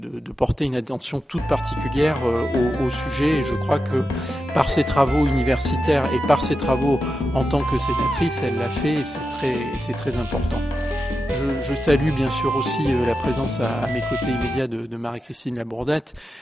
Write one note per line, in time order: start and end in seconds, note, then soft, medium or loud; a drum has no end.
1.38 1.92 A1 medium
1.38 1.99 A5 medium
1.38 high bongo medium
1.58 1.95 E4 medium
1.77 high bongo soft
1.96 2.50 E2 medium
1.96 2.34 A4 medium
1.96 2.19 F5 medium
2.16 2.58 E5 medium
2.16 high bongo medium
2.36 2.73 E4 medium
2.54 3.45 C2 medium
2.54 2.77 D5 medium
2.54 high bongo medium
2.54 low bongo medium
2.74 2.92 C4 medium
2.74 4.30 C5 medium
2.93 3.31 C4 medium
2.93 high bongo medium
3.13 high bongo soft
3.32 3.51 G4 medium
3.32 high bongo medium
3.51 4.06 G2 medium
3.51 3.89 C5 medium
3.51 high bongo soft
3.71 high bongo medium
3.90 4.28 E4 medium
4.10 5.01 F2 medium
4.10 high bongo medium
4.10 low bongo medium
4.29 4.67 C4 medium
4.29 high bongo soft
4.49 5.03 E5 medium
4.49 high bongo medium
4.68 5.06 F4 medium
4.87 high bongo medium
5.07 5.61 C2 medium
5.07 5.44 A4 medium
5.07 5.25 F5 medium
5.26 5.62 F5 medium
5.26 high bongo medium
5.46 5.83 F4 medium
5.65 6.56 E2 medium
5.65 6.01 A5 medium
5.65 high bongo medium
5.65 low bongo medium
5.84 6.03 B3 medium
6.04 6.42 B3 medium
6.04 6.45 B5 medium
6.04 high bongo medium
6.23 high bongo medium
6.42 6.62 G#4 medium
6.42 6.62 G#5 medium
6.42 high bongo medium
6.62 7.16 B1 medium
6.62 7.00 B4 medium
6.62 7.17 G#5 medium
6.62 high bongo medium
6.82 low bongo medium
7.01 7.39 E4 medium
7.01 low bongo medium
7.20 8.12 C2 medium
7.20 low bongo medium
7.40 7.78 C4 medium
7.40 low bongo medium
7.59 7.77 C6 medium
7.59 high bongo medium
7.59 long guiro medium
7.79 8.17 E4 medium
7.79 8.20 C6 loud
7.98 high bongo medium
7.98 short guiro medium
8.17 8.72 G2 medium
8.17 8.56 G4 medium
8.17 8.76 G5 medium
8.17 short guiro medium
8.37 high bongo medium
8.37 long guiro medium
8.57 8.95 E4 medium
8.76 9.67 D2 medium
8.76 9.17 G5 medium
8.76 high bongo medium
8.76 low bongo medium
8.76 short guiro medium
8.95 9.14 D4 medium
8.95 short guiro medium
9.15 9.53 D4 medium
9.15 9.93 A5 medium
9.15 high bongo medium
9.15 long guiro medium
9.35 high bongo soft
9.54 9.73 A4 medium
9.54 high bongo medium
9.54 short guiro medium
9.73 10.10 A1 medium
9.73 10.12 D5 medium
9.73 high bongo soft
9.73 short guiro medium
9.93 high bongo medium
9.93 long guiro medium
10.12 10.30 F1 medium
10.12 10.50 F4 medium
10.32 11.23 E1 medium
10.32 high bongo medium
10.32 low bongo medium
10.32 short guiro medium
10.51 10.89 D4 medium
10.51 high bongo soft
10.51 short guiro medium
10.70 11.30 D5 medium
10.70 high bongo medium
10.70 long guiro medium
10.91 11.28 G#4 medium
11.10 high bongo soft
11.10 short guiro medium
11.28 11.84 B1 medium
11.28 11.67 B4 medium
11.28 11.48 E5 medium
11.28 short guiro medium
11.48 11.89 E5 medium
11.48 high bongo medium
11.48 long guiro medium
11.68 12.06 G#4 medium
11.87 12.79 A1 medium
11.87 12.28 G#5 medium
11.87 high bongo medium
11.87 low bongo medium
11.87 short guiro medium
12.07 12.26 C4 medium
12.07 short guiro medium
12.26 12.64 C4 medium
12.26 12.65 C6 loud
12.26 high bongo medium
12.26 long guiro medium
12.46 high bongo soft
12.65 12.84 G4 medium
12.65 12.84 A5 medium
12.65 high bongo medium
12.65 short guiro medium
12.84 13.21 E2 medium
12.84 13.23 C5 medium
12.84 13.40 A5 medium
12.84 high bongo soft
12.84 short guiro medium
13.04 high bongo medium
13.04 long guiro medium
13.24 13.42 B1 medium
13.24 13.62 E4 medium
13.24 high bongo medium
13.43 14.35 A1 medium
13.43 high bongo medium
13.43 short guiro medium
13.63 13.82 C4 medium
13.63 low bongo medium
13.63 short guiro medium
13.83 14.19 E5 medium
13.83 high bongo medium
13.83 long guiro medium
14.02 14.40 E4 medium
14.22 14.58 G5 medium
14.22 high bongo medium
14.22 short guiro medium
14.41 14.58 E2 medium
14.41 14.58 G4 medium
14.41 short guiro medium